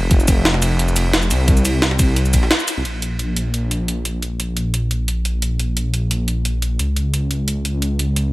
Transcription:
0.11 1.32 F1 loud
0.11 kick loud
0.11 closed hi-hat medium
0.20 shaker soft
0.28 kick loud
0.28 closed hi-hat loud
0.28 ride medium
0.28 shaker medium
0.45 snare loud
0.45 closed hi-hat medium
0.54 snare medium
0.62 closed hi-hat loud
0.62 ride medium
0.62 shaker medium
0.79 closed hi-hat medium
0.88 shaker soft
0.96 closed hi-hat loud
0.96 ride medium
0.96 shaker medium
1.14 snare loud
1.14 closed hi-hat medium
1.23 shaker soft
1.31 1.64 C2 loud
1.31 closed hi-hat loud
1.31 ride medium
1.31 shaker medium
1.48 kick loud
1.48 closed hi-hat medium
1.57 shaker soft
1.65 2.35 C2 medium
1.65 closed hi-hat loud
1.65 ride medium
1.65 shaker medium
1.82 snare loud
1.82 closed hi-hat medium
1.91 snare medium
1.99 kick loud
1.99 closed hi-hat loud
1.99 ride medium
1.99 shaker medium
2.16 closed hi-hat medium
2.26 shaker soft
2.34 2.49 A#1 loud
2.34 kick medium
2.34 closed hi-hat medium
2.34 ride medium
2.34 shaker medium
2.43 snare soft
2.51 snare loud
2.51 closed hi-hat medium
2.60 shaker soft
2.68 closed hi-hat loud
2.68 ride medium
2.68 shaker medium
2.77 2.84 C2 loud
2.85 6.78 A#1 medium
2.85 closed hi-hat medium
3.02 closed hi-hat medium
3.19 closed hi-hat medium
3.36 closed hi-hat medium
3.54 closed hi-hat medium
3.71 closed hi-hat medium
3.88 closed hi-hat medium
4.05 closed hi-hat medium
4.22 closed hi-hat medium
4.40 closed hi-hat medium
4.57 closed hi-hat medium
4.74 closed hi-hat medium
4.91 closed hi-hat medium
5.08 closed hi-hat medium
5.25 closed hi-hat medium
5.42 closed hi-hat medium
5.59 closed hi-hat medium
5.77 closed hi-hat medium
5.94 closed hi-hat medium
6.11 closed hi-hat medium
6.28 closed hi-hat medium
6.45 closed hi-hat medium
6.62 closed hi-hat medium
6.79 8.33 C#2 medium
6.79 closed hi-hat medium
6.96 closed hi-hat medium
7.14 closed hi-hat medium
7.31 closed hi-hat medium
7.48 closed hi-hat medium
7.65 closed hi-hat medium
7.82 closed hi-hat medium
7.99 closed hi-hat medium
8.16 closed hi-hat medium

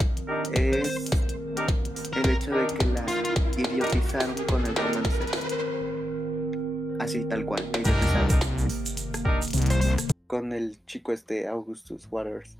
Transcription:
0.00 7.81 D#3 medium
0.00 7.81 C4 medium
0.00 7.81 A#4 medium
0.00 kick loud
0.00 snare soft
0.00 closed hi-hat medium
0.00 riser medium
0.17 closed hi-hat soft
0.28 0.42 D4 medium
0.28 0.42 D#4 medium
0.28 0.42 G4 medium
0.28 0.42 A#4 medium
0.45 closed hi-hat medium
0.56 kick medium
0.56 snare medium
0.56 closed hi-hat medium
0.73 0.80 C5 medium
0.73 closed hi-hat soft
0.84 0.95 C5 medium
0.84 open hi-hat medium
1.06 closed hi-hat medium
1.12 kick loud
1.12 snare medium
1.12 closed hi-hat medium
1.29 closed hi-hat soft
1.57 1.66 D4 medium
1.57 1.66 D#4 medium
1.57 1.66 G4 medium
1.57 1.67 A#4 medium
1.57 closed hi-hat medium
1.68 kick loud
1.68 snare medium
1.68 closed hi-hat medium
1.85 closed hi-hat soft
1.96 open hi-hat medium
2.05 closed hi-hat medium
2.13 2.20 A#4 medium
2.24 2.35 A#4 medium
2.24 kick loud
2.24 snare medium
2.24 closed hi-hat medium
2.41 closed hi-hat soft
2.52 2.66 D4 medium
2.52 2.66 D#4 medium
2.52 2.66 G4 medium
2.52 2.66 A#4 loud
2.69 closed hi-hat medium
2.80 kick medium
2.80 snare medium
2.80 closed hi-hat medium
2.97 closed hi-hat soft
3.08 3.19 F4 medium
3.08 open hi-hat medium
3.24 3.32 F4 medium
3.24 closed hi-hat medium
3.36 kick medium
3.36 snare medium
3.36 closed hi-hat medium
3.53 closed hi-hat soft
3.64 snare medium
3.81 3.91 D4 medium
3.81 3.91 D#4 medium
3.81 3.91 G4 medium
3.81 3.91 A#4 loud
3.81 closed hi-hat soft
3.84 closed hi-hat soft
3.87 closed hi-hat soft
3.90 kick loud
3.90 snare medium
3.90 closed hi-hat soft
3.92 closed hi-hat medium
4.09 closed hi-hat soft
4.20 snare medium
4.20 open hi-hat medium
4.37 closed hi-hat medium
4.48 kick loud
4.48 snare medium
4.48 closed hi-hat medium
4.65 closed hi-hat soft
4.76 4.91 D4 medium
4.76 4.91 D#4 medium
4.76 4.91 G4 medium
4.76 4.91 A#4 loud
4.76 snare medium
4.93 closed hi-hat medium
5.05 kick medium
5.05 snare medium
5.05 closed hi-hat medium
5.22 closed hi-hat soft
5.27 closed hi-hat soft
5.33 snare medium
5.33 closed hi-hat soft
5.33 open hi-hat medium
5.41 closed hi-hat soft
5.49 closed hi-hat medium
7.57 snare medium
7.74 snare medium
7.85 8.11 C2 medium
7.85 10.12 C3 medium
7.85 10.12 D#3 medium
7.85 10.12 A#3 medium
7.85 8.23 D4 loud
7.85 8.23 D#4 loud
7.85 8.23 G4 medium
7.85 8.23 A#4 loud
7.85 kick loud
7.85 closed hi-hat medium
7.85 crash loud
7.85 sub drop medium
7.85 shaker medium
8.02 cross-stick soft
8.02 closed hi-hat soft
8.02 shaker soft
8.13 8.67 C2 loud
8.30 8.39 D4 medium
8.30 8.39 D#4 medium
8.30 8.39 G4 medium
8.30 8.39 A#4 medium
8.30 kick loud
8.30 closed hi-hat medium
8.30 shaker medium
8.41 snare loud
8.41 closed hi-hat medium
8.41 shaker medium
8.58 shaker soft
8.69 open hi-hat medium
8.86 closed hi-hat medium
8.86 shaker medium
8.97 closed hi-hat medium
8.97 shaker medium
9.14 cross-stick medium
9.14 closed hi-hat soft
9.14 shaker soft
9.25 9.39 D4 medium
9.25 9.39 D#4 medium
9.25 9.39 G4 medium
9.25 9.39 A#4 medium
9.25 kick medium
9.42 closed hi-hat soft
9.42 shaker medium
9.45 closed hi-hat soft
9.48 closed hi-hat soft
9.51 closed hi-hat soft
9.53 9.96 C2 loud
9.53 closed hi-hat medium
9.53 shaker medium
9.58 closed hi-hat soft
9.62 closed hi-hat soft
9.66 closed hi-hat medium
9.70 9.78 C5 medium
9.70 closed hi-hat soft
9.70 shaker soft
9.81 9.92 C5 medium
9.81 open hi-hat medium
9.98 cross-stick soft
9.98 closed hi-hat medium
9.98 shaker medium

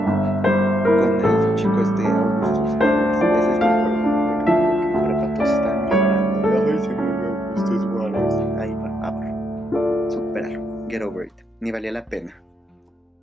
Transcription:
0.00 0.45 E5 medium
0.07 1.22 G1 soft
0.44 1.09 G3 soft
0.44 0.84 C5 medium
0.85 1.21 A#3 soft
0.85 1.21 E4 soft
0.85 1.24 A#4 soft
1.24 2.39 A1 soft
1.24 2.43 A4 soft
1.65 2.28 G3 soft
2.05 2.39 A3 soft
2.05 2.39 C#4 soft
2.42 4.88 D2 soft
2.81 3.46 D4 soft
2.81 3.21 C5 medium
3.21 3.87 F3 soft
3.21 3.62 D5 medium
3.61 4.29 A3 soft
3.61 4.46 F5 medium
4.04 4.74 D4 soft
4.47 4.93 F3 soft
4.47 5.41 E5 medium
4.94 8.10 D2 soft
5.40 6.22 C#4 soft
5.40 5.90 D5 soft
5.91 6.76 G3 soft
5.91 6.43 C#5 soft
6.44 7.33 A3 soft
6.44 8.14 A4 soft
6.98 7.92 C#4 soft
7.56 8.14 G3 soft
8.14 11.24 D2 soft
8.14 11.24 A2 soft
8.14 9.74 D5 soft
9.72 11.24 F4 soft
9.72 11.24 A4 soft
9.72 11.24 D5 soft

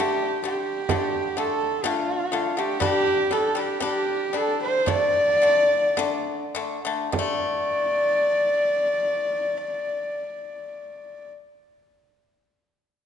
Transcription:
0.00 0.35 D3 medium
0.00 0.35 A3 loud
0.00 0.44 G4 loud
0.44 0.81 D3 medium
0.44 0.82 A3 medium
0.44 1.38 G4 medium
0.44 frame drum soft
0.89 1.27 D3 medium
0.89 1.28 A3 medium
0.89 frame drum medium
1.37 1.75 D3 medium
1.37 1.75 A3 medium
1.37 1.87 A4 medium
1.37 frame drum soft
1.84 2.22 D3 loud
1.84 2.23 A3 loud
1.84 2.60 F4 medium
1.84 frame drum medium
2.32 2.52 D3 medium
2.32 2.52 A3 medium
2.32 frame drum soft
2.57 2.76 D3 medium
2.57 2.77 A3 medium
2.57 2.81 G4 medium
2.80 3.20 G3 medium
2.80 3.21 D4 loud
2.80 3.34 G4 loud
2.80 frame drum medium
3.31 3.51 G3 medium
3.31 3.52 D4 medium
3.31 3.60 A4 loud
3.31 frame drum soft
3.55 3.76 G3 medium
3.55 3.77 D4 medium
3.55 3.83 G4 medium
3.80 4.22 G3 medium
3.80 4.23 D4 loud
3.80 4.38 G4 medium
3.80 frame drum medium
4.33 4.75 G3 medium
4.33 4.76 D4 medium
4.33 4.61 A4 loud
4.33 frame drum soft
4.62 4.89 C5 loud
4.86 5.30 D3 medium
4.86 5.30 A3 medium
4.86 6.55 D5 loud
4.86 frame drum medium
5.42 5.86 D3 medium
5.42 5.87 A3 medium
5.42 frame drum soft
5.97 6.43 D3 loud
5.97 6.44 A3 loud
5.97 frame drum medium
6.55 6.78 D3 medium
6.55 6.79 A3 loud
6.55 frame drum soft
6.85 7.08 D3 medium
6.85 7.09 A3 medium
7.12 11.28 D3 medium
7.12 11.31 D5 loud
7.12 frame drum medium
7.19 11.34 A3 medium

